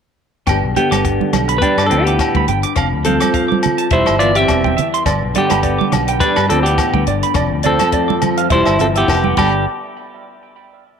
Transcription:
0.47 G1 G2 D3 B3 D4 G5, kick, cross-stick, closed hi-hat, low agogo
0.51 G4
0.63 B1
0.76 D3 B3 G4 G5, closed hi-hat, high conga
0.91 G1 D6, cross-stick, closed hi-hat, high conga, low agogo
1.05 B3, muted clean electric guitar stroke, kick, closed hi-hat
1.21 high conga
1.33 B1 D3, cross-stick, closed hi-hat, high conga, low conga, low agogo
1.48 B5, closed hi-hat
1.58 G3 B4 G5, kick, closed hi-hat
1.62 D4
1.77 G2 D6, cross-stick, low agogo
1.86 F3 C4 A4
1.91 D2 B3 G5, closed hi-hat
2.02 E3 B3 G4
2.07 D6, closed hi-hat
2.19 A2, kick, cross-stick, closed hi-hat, low agogo
2.35 D2 B5, kick, high conga
2.47 G1 G2 G5, closed hi-hat, low conga
2.63 D6, closed hi-hat
2.76 F1 F2 F5, kick, cross-stick, closed hi-hat, low agogo
2.93 D2
3.04 F3 C4 A4 F5, closed hi-hat, high conga
3.20 D6, cross-stick, closed hi-hat, high conga, low agogo
3.33 G2 F5, kick, closed hi-hat
3.48 D6, high conga
3.63 closed hi-hat, high conga, low conga, low agogo
3.78 A5, closed hi-hat
3.90 E1 E2 G3 E4 C5 E5, kick, closed hi-hat
4.06 G1 C6, cross-stick, low agogo
4.19 E3 B3 F4 D5 E5, closed hi-hat
4.35 C4 G4 E5 D6, closed hi-hat
4.48 E1 G3, kick, cross-stick, closed hi-hat, low agogo
4.64 G5, kick, high conga
4.77 E3 E5, closed hi-hat, low conga
4.94 C6, closed hi-hat
5.05 G1 G2 D5, kick, cross-stick, closed hi-hat, low agogo
5.23 B1
5.34 D3 B3 G4 D5, closed hi-hat, high conga
5.39 D3
5.50 G1 B5, cross-stick, closed hi-hat, high conga, low agogo
5.63 B3 D5, kick, closed hi-hat
5.78 D6, high conga
5.92 B1 D3, cross-stick, closed hi-hat, high conga, low conga, low agogo
6.08 G5, closed hi-hat
6.20 G3 D4 B4 D5, kick, closed hi-hat
6.36 G2 B5, cross-stick, low agogo
6.49 D2 F3 B3 C4 A4 D5, closed hi-hat
6.63 B3 G4 D6, closed hi-hat
6.68 E3
6.78 A2, kick, cross-stick, closed hi-hat, low agogo
6.94 D2 G5, kick, high conga
7.07 G1 G2 D5, closed hi-hat, low conga
7.23 B5, closed hi-hat
7.34 F1 F2 D5, kick, cross-stick, closed hi-hat, low agogo
7.51 D2
7.63 F3 C4 A4 D5, closed hi-hat, low conga
7.67 F3
7.79 A5, cross-stick, closed hi-hat, high conga, low agogo
7.92 A3 D5, kick, closed hi-hat
8.08 D6, high conga
8.21 F3, closed hi-hat, high conga, low conga, low agogo
8.37 F5, closed hi-hat
8.50 E1 E2 G3 E4 C5 E5, muted nylon-string guitar stroke, kick, closed hi-hat
8.54 E4
8.65 G1 E5, cross-stick, low agogo
8.79 E3 F3 C4 A4 E5, closed hi-hat, low conga
8.95 E3 B3 G4 E5, closed hi-hat
9.08 F1 E2, kick, snare, low agogo
9.24 G5, high conga
9.37 G1 G2 D3 B3 D4 G4 D5 G5 B5, kick, crash, high conga, low agogo

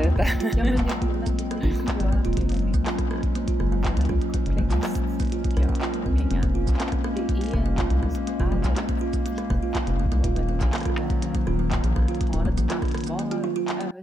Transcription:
Already playing: F#3 G#3 C4
0.03 D#2 A#3, closed hi-hat
0.16 D#1, kick, cross-stick
0.22 kick
0.28 A#3, kick
0.34 kick
0.40 F4, closed hi-hat
0.53 G#1 A#3, kick, closed hi-hat
0.65 A#3, high tom
0.77 D#1, kick, clap, cabasa
0.89 A#3, cross-stick, clap, closed hi-hat
1.02 F4, kick, closed hi-hat
1.14 A#3
1.26 A#3, kick, closed hi-hat, cabasa
1.39 closed hi-hat
1.51 A#3, cross-stick, closed hi-hat
1.63 G#1 F4, kick, cross-stick
1.71 cross-stick
1.76 A#3
1.80 cross-stick
1.88 A#3, kick, clap, closed hi-hat
2.00 G#1, closed hi-hat
2.12 A#3, kick
2.25 D#1 F4, closed hi-hat
2.33 A#3, closed hi-hat
2.37 F#1 C#4, kick, closed hi-hat
2.41 closed hi-hat
2.49 A#3, closed hi-hat
2.52 closed hi-hat
2.54 closed hi-hat
2.57 closed hi-hat
2.59 closed hi-hat
2.74 C#2 A#3, kick, cabasa
2.86 F4, cross-stick, clap, closed hi-hat
2.98 A#3, kick, cross-stick, closed hi-hat
3.11 A#3, cross-stick
3.13 cross-stick
3.16 cross-stick
3.18 cross-stick
3.21 kick, cross-stick, closed hi-hat
3.35 A#3, closed hi-hat
3.48 F4, kick, closed hi-hat
3.60 F#1 A#3, cross-stick
3.72 A#3
3.85 kick, clap, closed hi-hat
3.97 C#2 A#3, closed hi-hat
4.01 closed hi-hat
4.05 closed hi-hat
4.09 C#2 F4, kick, cross-stick
4.22 A#3, closed hi-hat
4.34 A#3, kick, closed hi-hat
4.46 F#1, closed hi-hat
4.58 A#3, kick, high tom
4.71 C#2 F4, clap, closed hi-hat, cabasa
4.83 A#3, cross-stick, clap, closed hi-hat
4.95 A#3, kick, closed hi-hat
5.20 A#3, kick, closed hi-hat, cabasa
5.22 closed hi-hat
5.25 closed hi-hat
5.27 closed hi-hat
5.30 F4, closed hi-hat
5.32 closed hi-hat
5.44 A#3, kick, closed hi-hat
5.51 closed hi-hat
5.57 C2 A#4, cross-stick, closed hi-hat
5.63 closed hi-hat
5.69 A#3, kick
5.75 closed hi-hat
5.81 F4, clap
5.94 A#3, closed hi-hat
6.06 C#2 C4, kick
6.18 A#3, closed hi-hat
6.30 F1 G#3 A#3, closed hi-hat
6.43 A#3, kick, closed hi-hat
6.55 F4
6.67 C2 A#3, kick, clap, cabasa
6.74 clap
6.80 A#3, cross-stick, clap, closed hi-hat
6.86 clap
6.92 A#3, kick, cross-stick, closed hi-hat
7.04 A#3, cross-stick
7.17 F4, closed hi-hat
7.29 A#3, kick, closed hi-hat
7.41 A#3, closed hi-hat
7.44 closed hi-hat
7.46 closed hi-hat
7.49 closed hi-hat
7.53 F1 A#3, kick, cross-stick
7.66 A#3
7.78 F4, kick, clap, closed hi-hat
7.90 C2 A#3, closed hi-hat
8.03 C2 A#3, kick, cross-stick
8.15 A#3, closed hi-hat
8.27 A#3, closed hi-hat
8.40 F1 F4, kick
8.52 A#3, high tom
8.64 C2 A#3, kick, clap, cabasa
8.76 A#3, cross-stick, clap, closed hi-hat
8.89 A#3, kick, closed hi-hat
9.01 F4
9.13 A#3, kick, closed hi-hat, cabasa
9.26 A#3, closed hi-hat
9.38 A#3, cross-stick, closed hi-hat
9.50 F1 A#3, kick, cross-stick
9.63 F4
9.75 A#3, kick, clap, closed hi-hat
9.87 F1 A#3, closed hi-hat
9.99 A#3
10.06 kick
10.12 C2 A#3, closed hi-hat
10.24 D#1 D#3 F#3 F4, kick, closed hi-hat
10.36 A#3, closed hi-hat
10.49 A#3
10.61 A#1 A#3, kick, clap, cabasa
10.73 A#3, cross-stick, clap, closed hi-hat
10.76 closed hi-hat
10.80 cross-stick, closed hi-hat
10.83 kick, cross-stick, closed hi-hat
10.85 F4, closed hi-hat
10.90 cross-stick
10.98 A#3
11.10 A#3, kick, closed hi-hat
11.22 A#3, closed hi-hat
11.35 A#3, kick, closed hi-hat
11.47 D#1 F4, cross-stick
11.59 A#3
11.71 A#3, kick, clap, closed hi-hat
11.84 A#1 A#3, closed hi-hat
11.96 A#1 A#3, kick, cross-stick
11.99 cross-stick
12.02 cross-stick
12.05 F4, cross-stick
12.08 cross-stick, closed hi-hat
12.11 cross-stick
12.15 cross-stick, closed hi-hat
12.18 A#3, kick, cross-stick, closed hi-hat
12.27 closed hi-hat
12.33 D#1 A#3, closed hi-hat
12.45 A#3, kick, high tom
12.57 A#1 A#3, closed hi-hat, cabasa
12.70 F4, cross-stick, clap, closed hi-hat
12.82 A#3, kick, cross-stick, closed hi-hat
12.85 closed hi-hat
12.88 closed hi-hat
12.91 cross-stick, closed hi-hat
12.94 A#3, closed hi-hat
12.98 closed hi-hat
13.01 closed hi-hat
13.04 A#3, closed hi-hat, cabasa
13.19 A#3, closed hi-hat
13.31 F4, cross-stick, closed hi-hat
13.44 F4, cross-stick
13.56 F4
13.68 clap, closed hi-hat
13.80 A#3, closed hi-hat

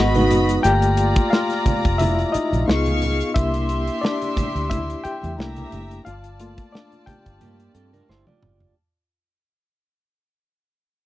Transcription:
Already playing: G#1 G#3 B3 F#4 D#5 F#5 B5
0.15 D#4 B4, closed hi-hat, muted conga, high conga
0.31 F#1, closed hi-hat, low conga
0.49 closed hi-hat
0.63 G1 A3 A#3 F4 G4 D5 G5 A#5, closed hi-hat, muted conga
0.82 closed hi-hat
0.97 closed hi-hat
1.16 kick, closed hi-hat
1.30 F4 F5, snare, muted conga
1.50 snare, closed hi-hat
1.66 muted fingered electric bass stroke, kick, closed hi-hat, high conga, low conga
1.85 F1, kick, closed hi-hat
1.98 E4 E5, closed hi-hat, muted conga, high conga, low conga
2.19 closed hi-hat
2.32 D#4 D#5, muted fingered electric bass stroke, closed hi-hat
2.53 A#1, closed hi-hat, high conga
2.67 C#2 B3 D#4 F4 G#4 F5 C#6, snare, muted conga
2.86 closed hi-hat, high conga
3.02 closed hi-hat, low conga
3.21 closed hi-hat
3.34 C2 A#3 D4 E4 G4 E5 C6, kick, closed hi-hat
3.54 closed hi-hat, muted conga
3.69 closed hi-hat
3.88 closed hi-hat
4.01 D4 D5, snare, muted conga
4.22 closed hi-hat, muted conga
4.37 muted fingered electric bass stroke, kick, closed hi-hat, high conga, low conga
4.55 D2, closed hi-hat
4.70 E4 E5, kick, closed hi-hat, muted conga, high conga, low conga
4.88 closed hi-hat, muted conga
5.04 G4 G5, muted fingered electric bass stroke, closed hi-hat
5.23 E2, closed hi-hat, high conga
5.38 C2 A3 A#3 D4 E4 G4 E5 A#5, snare, muted conga
5.56 closed hi-hat, high conga
5.72 F#1, closed hi-hat, low conga
5.91 closed hi-hat
6.05 G1 F4 D5 F5 A5, closed hi-hat, muted conga
6.24 closed hi-hat
6.39 A3 A#3 F4, closed hi-hat
6.58 kick, closed hi-hat
6.72 D4 D5, snare, muted conga
6.92 closed hi-hat, muted conga
7.06 G4 G5, muted fingered electric bass stroke, kick, closed hi-hat, high conga, low conga
7.26 G1, kick, closed hi-hat
7.41 G2 A#3 G4, closed hi-hat, muted conga, high conga, low conga
7.59 closed hi-hat, muted conga
7.75 G2 C4 A4, closed hi-hat
7.93 D4 A#4, closed hi-hat, high conga
8.09 G1 E4 C5, snare, muted conga
8.27 F4 D5, high tom, muted conga, high conga
8.42 F#1, mid tom, low conga
8.60 floor tom

